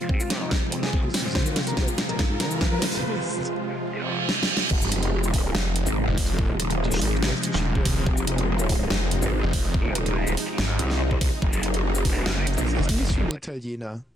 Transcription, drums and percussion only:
0.09 kick
0.20 shaker
0.30 snare, closed hi-hat
0.51 kick, snare
0.72 closed hi-hat
0.83 snare
0.93 kick
1.14 snare, open hi-hat
1.35 kick, snare
1.46 shaker
1.56 snare, closed hi-hat
1.67 closed hi-hat
1.77 kick, snare
1.88 shaker
1.98 snare, closed hi-hat
2.19 kick, snare
2.40 snare, closed hi-hat
2.51 shaker
2.61 kick, snare
2.82 snare, open hi-hat
4.29 snare
4.43 snare
4.57 snare
4.71 kick, crash
4.82 shaker
4.92 closed hi-hat
5.03 closed hi-hat
5.24 shaker
5.34 kick, open hi-hat
5.55 snare
5.76 closed hi-hat
5.87 shaker
6.18 kick, open hi-hat
6.39 kick
6.60 closed hi-hat
6.70 closed hi-hat
6.91 shaker
7.02 open hi-hat
7.22 snare
7.43 closed hi-hat
7.54 snare
7.75 kick
7.85 kick, open hi-hat
8.06 kick
8.17 shaker
8.27 closed hi-hat
8.38 closed hi-hat
8.59 shaker
8.69 kick, open hi-hat
8.90 snare
9.11 closed hi-hat
9.22 shaker
9.53 kick, open hi-hat
9.74 kick
9.95 closed hi-hat
10.06 closed hi-hat
10.27 shaker
10.37 open hi-hat
10.58 snare
10.79 closed hi-hat
10.90 snare
11.11 kick
11.21 kick, open hi-hat
11.42 kick
11.53 shaker
11.63 closed hi-hat
11.74 closed hi-hat
11.95 shaker
12.05 kick, open hi-hat
12.26 snare
12.47 closed hi-hat
12.58 shaker
12.89 kick, open hi-hat
13.10 kick

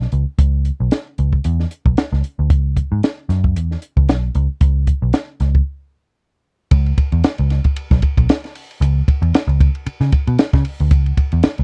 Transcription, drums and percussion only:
0.02 snare
0.12 closed hi-hat
0.39 kick, closed hi-hat
0.65 closed hi-hat
0.91 snare, closed hi-hat
1.18 closed hi-hat
1.33 kick
1.44 closed hi-hat
1.60 snare
1.71 closed hi-hat
1.86 kick
1.97 snare, closed hi-hat
2.13 snare
2.24 closed hi-hat
2.50 kick, closed hi-hat
2.77 kick, closed hi-hat
3.03 snare, closed hi-hat
3.30 snare, closed hi-hat
3.44 kick
3.56 closed hi-hat
3.71 snare
3.82 closed hi-hat
3.97 kick
4.09 snare, closed hi-hat
4.35 closed hi-hat
4.61 kick, closed hi-hat
4.87 kick, closed hi-hat
5.13 snare, closed hi-hat
5.40 snare, closed hi-hat
5.55 kick
6.71 kick, ride bell
6.86 ride bell
6.98 kick, ride bell
7.12 ride bell
7.24 snare, ride bell
7.38 ride bell
7.50 snare, ride bell
7.64 kick, ride bell
7.76 ride bell
7.91 kick, snare
8.02 kick, ride bell
8.17 kick, ride bell
8.29 snare, ride bell
8.44 snare, ride bell
8.55 open hi-hat, ride bell
8.71 ride bell
8.82 hi-hat pedal, ride bell
9.08 kick, ride bell
9.22 ride bell
9.34 snare, ride bell
9.49 ride bell
9.60 kick, ride bell
9.75 ride bell
9.86 ride bell
10.01 snare, ride bell
10.12 kick, ride bell
10.27 ride bell
10.38 snare, ride bell
10.53 kick, snare, ride bell
10.65 open hi-hat, ride bell
10.80 ride bell
10.91 kick, hi-hat pedal, ride bell
11.06 ride bell
11.17 kick, ride bell
11.32 ride bell
11.43 snare, ride bell
11.58 ride bell

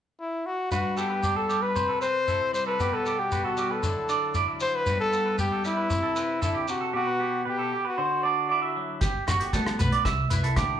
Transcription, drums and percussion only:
0.72 shekere
0.97 shekere
1.23 shekere
1.50 shekere
1.76 shekere
2.02 shekere
2.28 shekere
2.54 shekere
2.80 shekere
3.06 shekere
3.32 shekere
3.57 shekere
3.83 shekere
4.09 shekere
4.34 shekere
4.60 shekere
4.86 shekere
5.13 shekere
5.38 shekere
5.65 shekere
5.90 shekere
6.16 shekere
6.42 shekere
6.68 shekere
9.01 kick, closed hi-hat, muted conga, shekere
9.28 cross-stick, closed hi-hat, shekere
9.41 closed hi-hat
9.53 kick, closed hi-hat, high conga, shekere
9.66 cross-stick
9.79 closed hi-hat, muted conga, high conga, shekere
9.92 closed hi-hat
10.05 kick, cross-stick, closed hi-hat, muted conga, shekere
10.30 closed hi-hat, muted conga, shekere
10.44 closed hi-hat
10.56 kick, cross-stick, closed hi-hat, high conga, shekere

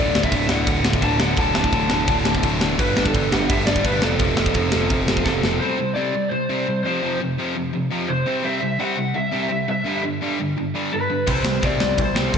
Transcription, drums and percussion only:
0.15 snare
0.23 kick
0.32 kick, crash
0.49 snare
0.67 kick, crash
0.85 snare
0.93 kick
1.02 kick, crash
1.20 snare
1.36 kick, crash
1.55 snare
1.64 kick
1.72 kick, crash
1.90 snare
2.07 kick, crash
2.25 snare
2.35 kick
2.43 kick, crash
2.61 snare
2.79 kick, crash
2.97 snare
3.06 kick
3.15 kick, crash
3.32 snare
3.50 kick, crash
3.67 snare
3.76 kick
3.84 kick, crash
4.02 snare
4.19 kick, crash
4.37 snare
4.46 kick
4.54 kick, crash
4.72 snare
4.90 kick, crash
5.08 snare
5.17 kick
5.26 kick, snare
5.43 snare
11.27 kick, crash
11.45 snare
11.62 kick, open hi-hat
11.80 snare
11.98 kick, open hi-hat
12.16 snare
12.34 kick, open hi-hat

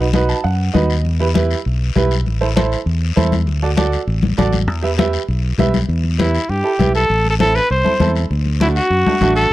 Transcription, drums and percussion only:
0.14 high conga, short guiro
0.29 short guiro
0.44 long guiro
0.75 high conga, short guiro
0.90 short guiro
1.05 high conga, long guiro
1.20 high conga
1.35 high conga, short guiro
1.51 short guiro
1.65 long guiro
1.96 high conga, short guiro
2.11 short guiro
2.26 high conga, long guiro
2.42 high conga
2.56 high conga, short guiro
2.72 short guiro
2.87 long guiro
3.17 high conga, short guiro
3.32 high conga, short guiro
3.47 high conga, long guiro
3.63 high conga
3.77 high conga, short guiro
3.92 short guiro
4.08 long guiro
4.23 high conga
4.37 high conga, short guiro
4.53 high conga, short guiro
4.68 high conga, long guiro
4.84 high conga
4.98 high conga, short guiro
5.13 short guiro
5.28 long guiro
5.59 high conga, short guiro
5.74 high conga, short guiro
5.89 high conga, long guiro
6.04 high conga
6.20 high conga, short guiro
6.35 short guiro
6.49 long guiro
6.79 high conga, short guiro
6.95 short guiro
7.10 high conga, long guiro
7.25 high conga
7.40 high conga, short guiro
7.55 short guiro
7.70 long guiro
7.86 high conga
8.00 high conga, short guiro
8.16 short guiro
8.31 high conga, long guiro
8.46 high conga
8.61 high conga, short guiro
8.76 short guiro
8.91 long guiro
9.07 high conga
9.21 high conga, short guiro
9.37 short guiro

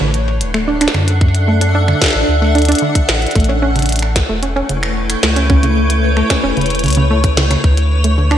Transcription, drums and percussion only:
0.14 closed hi-hat
0.41 closed hi-hat
0.54 finger snap
0.81 finger snap, closed hi-hat
0.88 snare
0.94 finger snap
1.08 closed hi-hat
1.21 kick
1.35 closed hi-hat
1.61 closed hi-hat
1.88 finger snap
2.02 kick, snare, closed hi-hat
2.04 snare
2.06 snare
2.08 snare
2.10 snare
2.13 snare
2.55 closed hi-hat
2.58 closed hi-hat
2.62 closed hi-hat
2.65 closed hi-hat
2.69 closed hi-hat
2.72 closed hi-hat
2.75 closed hi-hat
2.79 closed hi-hat
2.95 kick, closed hi-hat
3.09 snare
3.22 closed hi-hat
3.27 closed hi-hat
3.31 closed hi-hat
3.35 kick, closed hi-hat
3.40 closed hi-hat
3.44 closed hi-hat
3.76 closed hi-hat
3.79 closed hi-hat
3.82 closed hi-hat
3.86 closed hi-hat
3.89 closed hi-hat
3.92 closed hi-hat
3.96 closed hi-hat
3.99 finger snap, closed hi-hat
4.16 kick, snare, closed hi-hat
4.43 closed hi-hat
4.69 closed hi-hat
4.83 finger snap
5.10 finger snap, closed hi-hat
5.23 finger snap, snare
5.36 closed hi-hat
5.50 kick
5.63 closed hi-hat
5.90 closed hi-hat
6.17 finger snap
6.30 kick, snare, closed hi-hat
6.57 closed hi-hat
6.61 closed hi-hat
6.66 closed hi-hat
6.70 closed hi-hat
6.75 closed hi-hat
6.79 closed hi-hat
6.84 closed hi-hat
6.86 closed hi-hat
6.88 closed hi-hat
6.90 closed hi-hat
6.93 closed hi-hat
6.95 closed hi-hat
7.24 kick, closed hi-hat
7.37 snare
7.51 finger snap, closed hi-hat
7.64 kick
7.77 closed hi-hat
8.04 closed hi-hat
8.31 finger snap

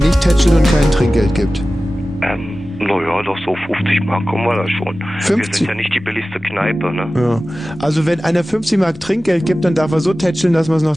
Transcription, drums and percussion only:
0.12 kick, closed hi-hat, ride
0.22 closed hi-hat
0.30 closed hi-hat, ride
0.39 snare, closed hi-hat
0.48 closed hi-hat, ride
0.65 snare, closed hi-hat, ride
0.83 snare, closed hi-hat, ride

